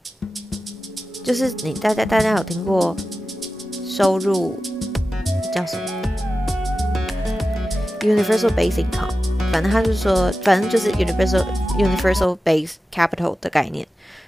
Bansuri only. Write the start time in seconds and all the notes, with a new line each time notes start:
5.25 E5
5.87 G#5
6.18 F#5
7.10 E5
7.71 D5 E5
10.46 G#5
10.51 F#5
10.77 G#5
11.08 F#5
11.38 G#5 A5
11.69 A5 B5
12.01 B5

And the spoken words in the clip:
就是你大家大家有听过收入叫什么？Universal Basic Income，反正他就说，反正就是 Universal Universal Base Capital 的概念。